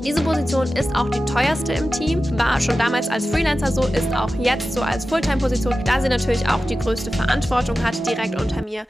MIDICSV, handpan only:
0, 0, Header, 1, 2, 480
1, 0, Start_track
1, 0, Key_signature, 3, "minor"
1, 0, Tempo, 631579
1, 614, Time_signature, 4, 2, 24, 8
1, 6561, End_track
2, 0, Start_track
2, 0, Title_t, "Handpan"
2, 0, Program_c, 0, 114
2, 16, Note_on_c, 0, 61, 68
2, 83, Note_off_c, 0, 61, 0
2, 128, Note_on_c, 0, 56, 73
2, 359, Note_off_c, 0, 56, 0
2, 373, Note_on_c, 0, 59, 72
2, 602, Note_off_c, 0, 59, 0
2, 613, Note_on_c, 0, 68, 101
2, 732, Note_off_c, 0, 68, 0
2, 738, Note_on_c, 0, 56, 97
2, 966, Note_off_c, 0, 56, 0
2, 975, Note_on_c, 0, 61, 73
2, 1042, Note_off_c, 0, 61, 0
2, 1215, Note_on_c, 0, 64, 84
2, 1320, Note_off_c, 0, 64, 0
2, 1333, Note_on_c, 0, 59, 72
2, 1562, Note_off_c, 0, 59, 0
2, 1572, Note_on_c, 0, 52, 81
2, 1692, Note_off_c, 0, 52, 0
2, 1810, Note_on_c, 0, 61, 71
2, 1931, Note_off_c, 0, 61, 0
2, 1941, Note_on_c, 0, 56, 70
2, 2167, Note_off_c, 0, 56, 0
2, 2176, Note_on_c, 0, 64, 96
2, 2405, Note_off_c, 0, 64, 0
2, 2418, Note_on_c, 0, 56, 97
2, 2527, Note_off_c, 0, 56, 0
2, 2535, Note_on_c, 0, 52, 84
2, 2763, Note_off_c, 0, 52, 0
2, 2769, Note_on_c, 0, 54, 89
2, 2890, Note_off_c, 0, 54, 0
2, 3011, Note_on_c, 0, 64, 107
2, 3131, Note_off_c, 0, 64, 0
2, 3250, Note_on_c, 0, 57, 75
2, 3365, Note_off_c, 0, 57, 0
2, 3377, Note_on_c, 0, 61, 67
2, 3606, Note_off_c, 0, 61, 0
2, 3616, Note_on_c, 0, 57, 71
2, 3845, Note_off_c, 0, 57, 0
2, 3855, Note_on_c, 0, 61, 71
2, 3923, Note_off_c, 0, 61, 0
2, 3972, Note_on_c, 0, 54, 77
2, 4201, Note_off_c, 0, 54, 0
2, 4213, Note_on_c, 0, 57, 75
2, 4442, Note_off_c, 0, 57, 0
2, 4451, Note_on_c, 0, 66, 105
2, 4572, Note_off_c, 0, 66, 0
2, 4579, Note_on_c, 0, 54, 92
2, 4806, Note_off_c, 0, 54, 0
2, 4822, Note_on_c, 0, 61, 73
2, 4886, Note_off_c, 0, 61, 0
2, 5056, Note_on_c, 0, 64, 84
2, 5160, Note_off_c, 0, 64, 0
2, 5174, Note_on_c, 0, 57, 75
2, 5402, Note_off_c, 0, 57, 0
2, 5411, Note_on_c, 0, 52, 79
2, 5532, Note_off_c, 0, 52, 0
2, 5652, Note_on_c, 0, 61, 74
2, 5772, Note_off_c, 0, 61, 0
2, 5779, Note_on_c, 0, 54, 67
2, 6007, Note_off_c, 0, 54, 0
2, 6019, Note_on_c, 0, 64, 94
2, 6247, Note_off_c, 0, 64, 0
2, 6260, Note_on_c, 0, 54, 103
2, 6368, Note_off_c, 0, 54, 0
2, 6374, Note_on_c, 0, 52, 83
2, 6561, Note_off_c, 0, 52, 0
2, 6561, End_track
0, 0, End_of_file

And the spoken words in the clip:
Diese Position ist auch die teuerste im Team, war schon damals als Freelancer so, ist auch jetzt so als Fulltime-Position, da sie natürlich auch die größte Verantwortung hat, direkt unter mir.